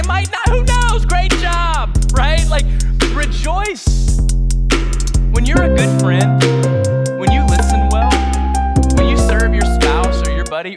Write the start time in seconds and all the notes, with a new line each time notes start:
Already playing: C2
0.04 closed hi-hat
0.09 F2
0.25 closed hi-hat
0.46 F1, closed hi-hat
0.67 F1, closed hi-hat, open hi-hat
0.75 closed hi-hat
0.82 closed hi-hat
0.89 closed hi-hat
1.10 closed hi-hat
1.31 snare, clap, closed hi-hat
1.53 closed hi-hat
1.74 closed hi-hat
1.95 F1, closed hi-hat
2.02 closed hi-hat
2.09 closed hi-hat
2.16 F1, closed hi-hat
2.38 F1, open hi-hat
2.59 closed hi-hat
2.80 closed hi-hat
3.01 snare, clap, closed hi-hat
3.23 closed hi-hat
3.44 closed hi-hat
3.65 closed hi-hat
3.87 F1, closed hi-hat
4.08 F1, open hi-hat
4.19 F1
4.29 closed hi-hat
4.51 closed hi-hat
4.72 snare, clap, closed hi-hat
4.93 closed hi-hat
5.00 closed hi-hat
5.07 closed hi-hat
5.14 F1, closed hi-hat
5.36 F1, closed hi-hat
5.46 closed hi-hat
5.54 C2 C3 G3 E4 C5, closed hi-hat
5.60 C5
5.78 C3 E5, open hi-hat
5.99 closed hi-hat
6.20 F5, closed hi-hat
6.42 A#4, snare, clap, closed hi-hat
6.63 C5, closed hi-hat
6.74 G2
6.85 closed hi-hat
6.90 C3
7.06 closed hi-hat
7.27 C2 G5, closed hi-hat
7.48 C2, closed hi-hat, open hi-hat
7.55 F5, cross-stick, closed hi-hat
7.63 closed hi-hat
7.69 G5, closed hi-hat
7.91 closed hi-hat
8.02 G#5
8.12 G5, snare, clap, closed hi-hat
8.33 G#5, closed hi-hat
8.54 G5, closed hi-hat
8.75 C2 C3 G3 E4 C5, closed hi-hat
8.83 closed hi-hat
8.90 closed hi-hat
8.95 A#1 A#3 A#4 C#5, closed hi-hat
9.00 F4
9.19 A#1 E5, open hi-hat
9.29 cross-stick
9.40 closed hi-hat
9.61 F5, closed hi-hat
9.82 A#4, snare, clap, closed hi-hat
10.04 C#5, closed hi-hat
10.25 closed hi-hat
10.46 closed hi-hat